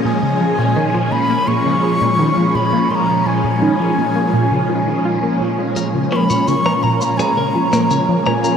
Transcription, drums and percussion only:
5.76 shaker
6.12 percussion blips
6.30 shaker
6.48 shaker
6.66 percussion blips
7.01 shaker
7.19 percussion blips, shaker
7.73 percussion blips, shaker
7.91 shaker
8.26 percussion blips
8.44 shaker

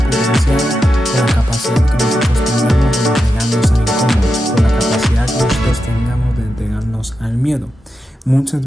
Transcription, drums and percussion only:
0.00 closed hi-hat
0.12 open hi-hat, shaker
0.24 closed hi-hat, shaker
0.35 kick, clap, closed hi-hat, shaker
0.47 closed hi-hat
0.59 open hi-hat, shaker
0.71 closed hi-hat, shaker
0.82 kick, closed hi-hat, shaker
0.94 closed hi-hat
1.06 open hi-hat, shaker
1.17 clap, closed hi-hat, shaker
1.29 kick, clap, closed hi-hat, shaker
1.41 closed hi-hat
1.53 open hi-hat, shaker
1.64 closed hi-hat, shaker
1.76 kick, closed hi-hat, shaker
1.88 closed hi-hat
1.99 open hi-hat, shaker
2.11 closed hi-hat, shaker
2.23 kick, clap, closed hi-hat, shaker
2.35 closed hi-hat
2.46 open hi-hat, shaker
2.58 closed hi-hat, shaker
2.70 kick, closed hi-hat, shaker
2.81 closed hi-hat
2.93 open hi-hat, shaker
3.05 closed hi-hat, shaker
3.17 kick, clap, open hi-hat, shaker
3.28 closed hi-hat
3.40 open hi-hat, shaker
3.52 closed hi-hat, shaker
3.64 kick, closed hi-hat, shaker
3.75 closed hi-hat
3.87 open hi-hat, shaker
3.99 closed hi-hat, shaker
4.10 kick, clap, closed hi-hat, shaker
4.22 open hi-hat
4.34 open hi-hat, shaker
4.46 closed hi-hat, shaker
4.57 kick, closed hi-hat, shaker
4.69 closed hi-hat
4.81 open hi-hat, shaker
4.93 clap, closed hi-hat, shaker
5.04 kick, clap, closed hi-hat, shaker
5.16 closed hi-hat
5.28 open hi-hat, shaker
5.39 closed hi-hat, shaker
5.51 snare, clap, floor tom

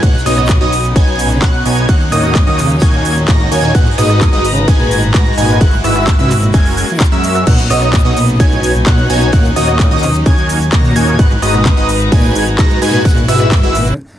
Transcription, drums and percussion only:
0.03 kick, closed hi-hat, ride, shaker
0.14 closed hi-hat
0.26 cross-stick, open hi-hat, shaker
0.38 cross-stick, closed hi-hat, shaker
0.49 kick, clap, closed hi-hat, ride, shaker
0.61 closed hi-hat
0.73 open hi-hat, shaker
0.84 closed hi-hat, shaker
0.96 kick, closed hi-hat, ride, shaker
1.07 closed hi-hat
1.19 open hi-hat, shaker
1.31 closed hi-hat, shaker
1.42 kick, clap, closed hi-hat, ride, shaker
1.54 closed hi-hat
1.66 open hi-hat, shaker
1.77 closed hi-hat, shaker
1.89 kick, closed hi-hat, ride, shaker
2.00 closed hi-hat
2.12 cross-stick, open hi-hat, shaker
2.24 cross-stick, closed hi-hat, shaker
2.35 kick, clap, closed hi-hat, ride, shaker
2.47 closed hi-hat
2.58 clap, open hi-hat, shaker
2.70 closed hi-hat, shaker
2.82 kick, closed hi-hat, ride, shaker
2.93 closed hi-hat
3.05 open hi-hat, shaker
3.17 closed hi-hat, shaker
3.28 kick, clap, closed hi-hat, ride, shaker
3.40 closed hi-hat
3.52 open hi-hat, shaker
3.63 cross-stick, closed hi-hat, shaker
3.75 kick, closed hi-hat, ride, shaker
3.86 closed hi-hat
3.98 cross-stick, open hi-hat, shaker
4.10 cross-stick, closed hi-hat, shaker
4.21 kick, clap, closed hi-hat, ride, shaker
4.33 closed hi-hat
4.45 open hi-hat, shaker
4.56 closed hi-hat, shaker
4.68 kick, closed hi-hat, ride, shaker
4.79 closed hi-hat
4.91 open hi-hat, shaker
5.03 closed hi-hat, shaker
5.14 kick, clap, closed hi-hat, ride, shaker
5.26 closed hi-hat
5.38 open hi-hat, shaker
5.49 closed hi-hat, shaker
5.61 kick, closed hi-hat, ride, shaker
5.73 closed hi-hat
5.84 cross-stick, open hi-hat, shaker
5.96 cross-stick, closed hi-hat, shaker
6.07 kick, clap, closed hi-hat, ride, shaker
6.19 closed hi-hat, shaker
6.31 clap, open hi-hat, shaker
6.42 closed hi-hat, shaker
6.54 kick, closed hi-hat, ride, shaker
6.66 open hi-hat, shaker
6.77 open hi-hat, shaker
6.89 closed hi-hat, shaker
7.00 kick, clap, closed hi-hat, ride, shaker
7.12 closed hi-hat, shaker
7.24 open hi-hat, shaker
7.35 cross-stick, closed hi-hat, shaker
7.47 kick, closed hi-hat, crash, ride, shaker
7.59 closed hi-hat, shaker
7.70 cross-stick, open hi-hat, shaker
7.82 cross-stick, closed hi-hat, shaker
7.93 kick, clap, closed hi-hat, ride, shaker
8.05 closed hi-hat, shaker
8.17 open hi-hat, shaker
8.28 closed hi-hat, shaker
8.40 kick, closed hi-hat, ride, shaker
8.52 closed hi-hat, shaker
8.63 open hi-hat, shaker
8.75 closed hi-hat, shaker
8.86 kick, clap, closed hi-hat, ride, shaker
8.98 closed hi-hat, shaker
9.10 open hi-hat, shaker
9.21 closed hi-hat, shaker
9.33 kick, closed hi-hat, ride, shaker
9.45 closed hi-hat, shaker
9.56 cross-stick, open hi-hat, shaker
9.68 cross-stick, closed hi-hat, shaker
9.79 kick, clap, closed hi-hat, ride, shaker
9.91 closed hi-hat, shaker
10.03 clap, open hi-hat, shaker
10.14 closed hi-hat, shaker
10.26 kick, closed hi-hat, ride, shaker
10.38 closed hi-hat, shaker
10.49 open hi-hat, shaker
10.61 closed hi-hat, shaker
10.72 kick, clap, closed hi-hat, ride, shaker
10.84 closed hi-hat, shaker
10.96 open hi-hat, shaker
11.07 cross-stick, closed hi-hat, shaker
11.19 kick, closed hi-hat, ride, shaker
11.31 closed hi-hat, shaker
11.42 cross-stick, open hi-hat, shaker
11.54 cross-stick, closed hi-hat, shaker
11.66 kick, clap, closed hi-hat, ride, shaker
11.77 closed hi-hat, shaker
11.89 open hi-hat, shaker
12.00 closed hi-hat, shaker
12.12 kick, closed hi-hat, ride, shaker
12.24 closed hi-hat, shaker
12.35 open hi-hat, shaker
12.47 closed hi-hat, shaker
12.59 kick, clap, closed hi-hat, ride, shaker
12.70 closed hi-hat, shaker
12.82 open hi-hat, shaker
12.93 closed hi-hat, shaker
13.05 kick, closed hi-hat, ride, shaker
13.17 closed hi-hat, shaker
13.28 cross-stick, open hi-hat, shaker
13.40 cross-stick, shaker
13.52 kick, clap, closed hi-hat, ride, shaker
13.63 closed hi-hat, shaker
13.75 clap, open hi-hat, shaker
13.87 shaker

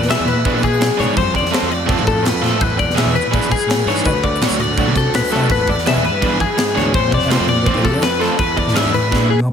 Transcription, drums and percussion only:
0.02 snare
0.10 snare, crash
0.28 crash
0.45 kick, crash
0.63 kick, crash
0.81 snare, crash
0.99 snare, crash
1.17 kick, crash
1.35 kick, crash
1.45 snare
1.53 snare, crash
1.71 crash
1.89 kick, crash
2.07 kick, crash
2.25 snare, crash
2.44 snare, crash
2.61 kick, crash
2.79 kick, crash
2.90 snare
2.97 snare, crash
3.16 crash
3.34 kick, crash
3.52 kick, crash
3.70 snare, crash
3.88 snare, crash
4.05 kick, crash
4.24 kick, crash
4.41 snare, crash
4.59 crash
4.78 kick, crash
4.96 kick, crash
5.14 snare, crash
5.32 snare, crash
5.49 kick, crash
5.67 kick, crash
5.78 snare
5.86 snare, crash
6.04 crash
6.22 kick, crash
6.40 kick, crash
6.58 snare, crash
6.77 snare, crash
6.94 kick, crash
7.12 kick, crash
7.22 snare
7.30 snare, crash
7.48 crash
7.66 kick, crash
7.84 kick, crash
8.02 snare, crash
8.21 snare, crash
8.39 kick, crash
8.57 kick, crash
8.68 snare
8.75 snare, crash
8.94 crash
9.12 kick, snare

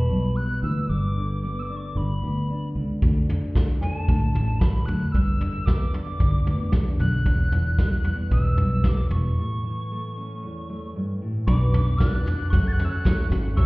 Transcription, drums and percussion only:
3.02 kick, floor tom
3.29 floor tom
3.55 kick, snare, floor tom
3.82 floor tom
4.08 kick, floor tom
4.35 floor tom
4.61 kick, snare, floor tom
4.88 floor tom
5.15 kick, floor tom
5.41 floor tom
5.67 kick, snare, floor tom
5.94 floor tom
6.20 kick, floor tom
6.47 floor tom
6.72 kick, snare, floor tom
7.00 floor tom
7.26 kick, floor tom
7.52 floor tom
7.79 kick, snare, floor tom
8.04 floor tom
8.31 kick, floor tom
8.57 floor tom
8.84 kick, snare, floor tom
9.10 floor tom
11.47 kick, floor tom
11.74 floor tom
12.00 kick, snare, floor tom, tambourine
12.26 floor tom, tambourine
12.53 kick, floor tom, tambourine
12.79 floor tom, tambourine
13.05 kick, snare, floor tom, tambourine
13.31 floor tom, tambourine
13.57 kick, floor tom

